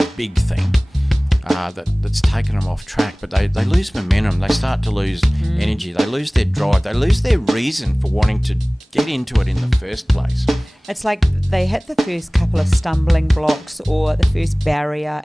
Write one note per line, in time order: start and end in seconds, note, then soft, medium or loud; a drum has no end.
0.00 snare loud
0.00 closed hi-hat medium
0.19 closed hi-hat soft
0.36 0.54 A1 medium
0.36 kick medium
0.36 closed hi-hat medium
0.57 0.72 F#2 medium
0.57 snare soft
0.57 closed hi-hat soft
0.74 muted fingered electric bass stroke soft
0.74 kick medium
0.74 closed hi-hat medium
0.95 1.26 C#2 medium
0.95 closed hi-hat medium
1.11 kick medium
1.11 closed hi-hat medium
1.31 kick medium
1.31 closed hi-hat soft
1.49 snare loud
1.49 closed hi-hat medium
1.69 closed hi-hat soft
1.86 2.18 G#1 medium
1.86 closed hi-hat medium
2.07 closed hi-hat soft
2.24 2.72 G1 loud
2.24 kick loud
2.24 closed hi-hat medium
2.44 closed hi-hat soft
2.61 closed hi-hat medium
2.81 closed hi-hat medium
2.99 snare loud
2.99 closed hi-hat medium
3.19 closed hi-hat soft
3.35 3.53 G1 medium
3.35 kick medium
3.35 closed hi-hat medium
3.56 3.71 G2 medium
3.56 snare soft
3.56 closed hi-hat soft
3.74 kick medium
3.74 closed hi-hat medium
3.94 muted fingered electric bass stroke soft
3.94 snare soft
3.94 closed hi-hat medium
4.11 4.42 G1 loud
4.11 kick medium
4.11 closed hi-hat medium
4.31 closed hi-hat medium
4.48 5.11 A1 loud
4.48 snare loud
4.48 closed hi-hat medium
4.68 closed hi-hat medium
4.85 closed hi-hat medium
5.07 closed hi-hat soft
5.23 5.72 D2 loud
5.23 kick loud
5.23 closed hi-hat medium
5.44 closed hi-hat soft
5.61 closed hi-hat medium
5.81 closed hi-hat medium
5.99 snare loud
5.99 closed hi-hat medium
6.19 closed hi-hat soft
6.35 6.53 F#2 medium
6.35 kick medium
6.35 closed hi-hat medium
6.56 6.71 D3 medium
6.56 snare soft
6.56 closed hi-hat soft
6.73 muted fingered electric bass stroke soft
6.73 kick medium
6.73 closed hi-hat medium
6.93 7.25 A1 medium
6.93 closed hi-hat medium
7.10 kick medium
7.10 closed hi-hat medium
7.29 kick medium
7.29 closed hi-hat medium
7.47 snare loud
7.47 closed hi-hat medium
7.67 closed hi-hat soft
7.85 8.17 C2 loud
7.85 closed hi-hat medium
8.06 closed hi-hat soft
8.22 8.71 B1 loud
8.22 kick loud
8.22 closed hi-hat medium
8.43 closed hi-hat soft
8.61 closed hi-hat medium
8.80 closed hi-hat medium
8.98 snare loud
8.98 closed hi-hat medium
9.18 closed hi-hat soft
9.34 9.52 B1 medium
9.34 kick medium
9.34 open hi-hat soft
9.55 9.70 B2 medium
9.55 snare soft
9.55 closed hi-hat soft
9.73 kick medium
9.73 closed hi-hat medium
9.93 muted fingered electric bass stroke soft
9.93 closed hi-hat medium
10.10 10.58 B1 medium
10.10 kick medium
10.10 closed hi-hat medium
10.30 closed hi-hat medium
10.47 snare loud
10.47 closed hi-hat medium
10.67 closed hi-hat soft
10.85 closed hi-hat medium
11.06 closed hi-hat soft
11.23 11.71 F#1 loud
11.23 kick loud
11.23 closed hi-hat medium
11.43 closed hi-hat soft
11.60 closed hi-hat medium
11.80 closed hi-hat soft
11.98 snare loud
11.98 closed hi-hat medium
12.18 closed hi-hat soft
12.34 12.52 A1 medium
12.34 kick medium
12.34 closed hi-hat medium
12.55 12.70 F#2 medium
12.55 snare soft
12.55 closed hi-hat soft
12.73 kick medium
12.73 closed hi-hat medium
12.93 13.24 C#2 medium
12.93 closed hi-hat medium
13.10 kick medium
13.10 closed hi-hat medium
13.30 kick medium
13.30 closed hi-hat medium
13.48 snare loud
13.48 closed hi-hat medium
13.67 closed hi-hat soft
13.85 14.17 G#1 medium
13.85 closed hi-hat medium
14.06 closed hi-hat soft
14.23 14.71 G1 medium
14.23 kick loud
14.23 closed hi-hat medium
14.43 closed hi-hat soft
14.61 closed hi-hat medium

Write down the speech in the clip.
big thing uh, that that's taken them off track. But they, they lose momentum, they start to lose energy, they lose their drive, they lose their reason for wanting to get into it in the first place. It's like they hit the first couple of stumbling blocks or the first barrier,